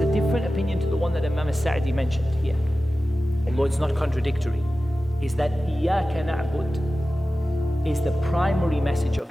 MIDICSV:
0, 0, Header, 1, 4, 480
1, 0, Start_track
1, 0, Key_signature, -1, "minor"
1, 0, Tempo, 500000
1, 8822, End_track
2, 0, Start_track
2, 0, Title_t, "Synth texture"
2, 0, Program_c, 0, 99
2, 0, Note_on_c, 0, 69, 79
2, 409, Note_off_c, 0, 69, 0
2, 8822, End_track
3, 0, Start_track
3, 0, Title_t, "Analog synth pad"
3, 0, Program_c, 1, 89
3, 0, Note_on_c, 1, 50, 64
3, 0, Note_on_c, 1, 57, 72
3, 0, Note_on_c, 1, 67, 61
3, 2273, Note_on_c, 1, 65, 88
3, 2559, Note_off_c, 1, 67, 0
3, 8822, Note_off_c, 1, 50, 0
3, 8822, Note_off_c, 1, 57, 0
3, 8822, Note_off_c, 1, 65, 0
3, 8822, End_track
4, 0, Start_track
4, 0, Title_t, "Synth drone"
4, 0, Program_c, 2, 95
4, 0, Note_on_c, 2, 38, 76
4, 0, Note_on_c, 2, 45, 77
4, 359, Note_off_c, 2, 45, 0
4, 364, Note_off_c, 2, 38, 0
4, 370, Note_on_c, 2, 45, 87
4, 376, Note_on_c, 2, 38, 77
4, 8822, Note_off_c, 2, 38, 0
4, 8822, Note_off_c, 2, 45, 0
4, 8822, End_track
0, 0, End_of_file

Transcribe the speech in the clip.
a different opinion to the one that Imam Sa'di mentioned here. Although it's not contradictory, is that إِيَّاكَ نَعْبُدْ is the primary message of